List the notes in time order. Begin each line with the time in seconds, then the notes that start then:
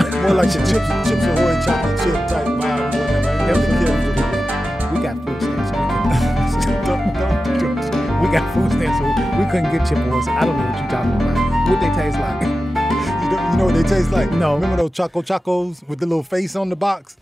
Already playing: D2 D4 D5 D6
0.11 D3 A4, high conga, maracas
0.27 F3 F4 F5, high conga, maracas
0.43 D5, high conga, maracas
0.57 G1 C3 D3 D4 D5, high conga, maracas
0.74 E5, high conga, maracas
0.89 D3 G3 G4 G5, high conga, maracas
1.04 E1 D4 D5 D6, high conga, maracas
1.20 F3, high conga, maracas
1.36 D3 E4 E5, high conga, maracas
1.52 high conga, maracas
1.67 E3 A#3 A#4 G5 A#5, high conga, maracas
1.83 G1 D4 A#4 D5 D6, maracas
1.99 D3 G3 G4 G5, high conga, maracas
2.14 C2 F3 F4 F5, high conga, maracas
2.29 D2 D3, high conga, maracas
2.45 D4 D5 D6, high conga, maracas
2.61 D3 A4, high conga, maracas
2.77 F3 F4 F5, maracas
2.92 D5, high conga, maracas
3.07 G1 C3 D3 D4 D5, high conga, maracas
3.23 E5, high conga, maracas
3.39 D3 G3 G4 G5, high conga, maracas
3.54 E1 D4 D5 D6, high conga, maracas
3.70 F3, high conga, maracas
3.86 D3 E4 D5 E5, maracas
4.01 high conga, maracas
4.17 E3 A#3 A#4 A#5, high conga, maracas
4.32 G1 D4 D5 D6, maracas
4.48 D3 G3 G4 G5, high conga, maracas
4.64 C2 F3 F4 F5, high conga, maracas
4.79 D2 D3, high conga, maracas
4.95 D4 D5 D6, high conga, maracas
5.11 high conga
5.26 F3 F4 A4, high conga
5.41 D3 D4 D5, high conga
5.57 G1 F3 F4 G4, high conga
5.73 D3 D4 D5 A#5, high conga
5.89 F3 F4 G4 C6, high conga
6.04 E1 A5, high conga
6.20 D3 D4 D5 F#5, high conga
6.36 D3 D4 D5 G5, high conga
6.52 A#4, high conga
6.67 G3 G4 A#4 D5, high conga
6.83 G1 D3 D4 D5 G5
6.99 F5, high conga
7.14 C2 F3 F4 G4 E5, high conga
7.30 D2 F3 F4 G4 D5, high conga
7.45 D3 D4 C#5 D5, high conga
7.61 C5, high conga
7.75 F3 F4 A4, high conga
7.91 D3 D4 G4 D5, high conga
8.07 G1 F3 F4 G4 A#4, high conga
8.24 D3 D4 D5, high conga
8.39 F3 F4 G4, high conga
8.54 E1, high conga
8.70 D3 D4 D5, high conga
8.85 D3 D4 D5 A#5, high conga
9.01 A5, high conga
9.17 G3 G4 A#4 G5, high conga
9.32 G1 D3 D4 D5
9.48 F5, high conga
9.64 C2 F3 F4 G4, high conga
9.79 D2 F3 F4 G4, high conga
9.95 D3 D4 D5, high conga
10.11 C6, high conga
10.26 F3 F4 A4 A#5, high conga
10.41 D3 D4 D5 A5, high conga
10.57 G1 F3 F4 G4, high conga
10.73 D3 D4 D5 G5, high conga
10.89 F3 F4 G4, high conga
11.03 E1, high conga
11.20 D3 D4 D5, high conga
11.35 D3 D4 D5 C6, high conga
11.51 A#5, high conga
11.66 G3 G4 A#4 A5, high conga
11.81 G1 D3 D4 D5
11.97 G5, high conga
12.13 F3 F4 G4, high conga
12.28 D2 F3 F4 G4, high conga
12.44 D3 D4 D5, high conga
12.59 high conga
12.75 F3 F4 A4 A5, high conga
12.90 D3 D4 D5 C6, high conga
13.06 G1 F3 F4 G4 A#5, high conga
13.22 D3 D4 D5, high conga
13.37 F3 F4 G4, high conga
13.53 E1, high conga
13.68 D3 D4 D5, high conga
13.84 D3 D4 D5, high conga
14.00 high conga
14.15 G3 G4 A#4, high conga
14.31 G1 D3 D4 D5
14.47 high conga
14.62 C2 F3 F4 G4, high conga
14.78 D2, high conga